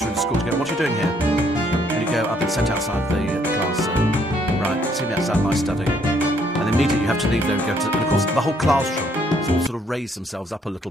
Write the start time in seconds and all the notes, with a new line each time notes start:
0.00 G4 B4 D5 G5, high conga, maracas
0.17 B4 F5 G5 B5, high conga, high timbale, maracas
0.33 A#1 D4 D5, low bongo, high conga, high timbale, maracas
0.51 D4 D5, low bongo, high conga, low timbale, maracas
0.68 A#3 A#4, high bongo, high conga, high timbale, claves, maracas
0.85 F3 A#3 F4 G#4 A#4, high conga, high timbale, maracas
1.02 F3 F4 G#4, high bongo, high conga, maracas
1.20 D2 D3 G#3 D4 G#4 D5, high bongo, high conga, high timbale, maracas
1.37 high bongo, high conga, low conga, high timbale, claves, maracas
1.55 F3 F4 G#4, high bongo, high conga, low conga, maracas
1.71 D#2, high bongo, low bongo, high conga, high timbale, low timbale, maracas
1.89 D#3 F3 D#4 F4 D#5, high bongo, high timbale, claves, maracas
2.07 D#3 D#4 D#5, high bongo, high conga, maracas
2.24 D4 D5, high conga, high timbale, maracas
2.41 G3 G4 A#4, high bongo, high conga, high timbale, claves, maracas
2.58 A#1 G3 G4 A#4, high bongo, high conga, maracas
2.75 high bongo, high conga, high timbale, claves, maracas
2.92 C2 G3 G4 A#4, high bongo, high conga, maracas
3.10 D2, high bongo, low bongo, high conga, high timbale, low timbale, maracas
3.27 D3 D4 D5, high bongo, high conga, maracas
3.44 B3 B4, high bongo, high conga, high timbale, claves, maracas
3.62 F#3 F#4 A4, high conga, high timbale, maracas
3.79 F#3 A3 F#4 A4, high bongo, high conga, maracas
3.96 A1 D3 D4 D5, high bongo, high conga, high timbale, maracas
4.13 G3 G4, high bongo, high conga, low conga, high timbale, claves, maracas
4.30 F#3 F#4 A4, high bongo, high conga, low conga, maracas
4.48 G1, high bongo, low bongo, high conga, high timbale, low timbale, maracas
4.65 C3 E3 C4 E4 C5, high bongo, high timbale, claves, maracas
4.82 C3 C4 D4 C5 D5, high bongo, high conga, maracas
4.99 high conga, high timbale, maracas
5.17 F3 F4 G4, high bongo, high conga, high timbale, claves, maracas
5.34 G1 D3 D4 F4, high bongo, high conga, maracas
5.52 high bongo, low conga, high timbale, claves, maracas
5.68 G#1 D3 D4 F4, high bongo, maracas
5.86 A#1 F3 F4, high bongo, low bongo, low conga, high timbale, low timbale, maracas
6.03 D3 F3 D4 F4 D5, high bongo, low conga, maracas
6.20 D4 D5, high bongo, high conga, high timbale, claves, maracas
6.38 F3 D4 F4 G#4 D5, high conga, high timbale, maracas
6.55 F3 F4 G#4, high bongo, high conga, maracas
6.73 F2 D3 C4 D4 C5 D5, high bongo, high conga, high timbale, maracas
6.89 high bongo, high conga, low conga, high timbale, claves, maracas
7.07 F3 G#3 F4 G#4, high bongo, high conga, maracas
7.24 C2, high bongo, low bongo, high conga, high timbale, low timbale, maracas
7.41 C3 G#3 C4 G#4 C5, high bongo, high timbale, claves, maracas
7.59 C3 G3 C4 G4 C5, high bongo, high conga, maracas
7.76 D#4 D#5, high conga, high timbale, maracas
7.93 D#3 D#4 G4, high bongo, high conga, high timbale, claves, maracas
8.10 G2 D#3 D#4 G4, high bongo, high conga, maracas
8.27 high bongo, high conga, high timbale, claves, maracas
8.45 D#3 D#4 G4, high bongo, high conga, maracas
8.62 F2 C4 C5, high bongo, low bongo, high conga, high timbale, low timbale, maracas
8.79 C3 C4 C5, high bongo, high conga, maracas
8.96 high bongo, high conga, high timbale, claves, maracas
9.14 D#3 G#3 D#4 F4 G#4, high conga, high timbale, maracas
9.31 D#3 D#4 F4, high bongo, high conga, maracas
9.48 F2 C3 C4 C5, high bongo, high conga, high timbale, maracas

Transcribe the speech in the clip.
through the school to go, what are you doing here? And you go, I've been sent outside the, uh, the class, sir. Right, see me outside my study and immediately you have to leave there and go to. And of course, the whole classroom is all sort of raised themselves up a little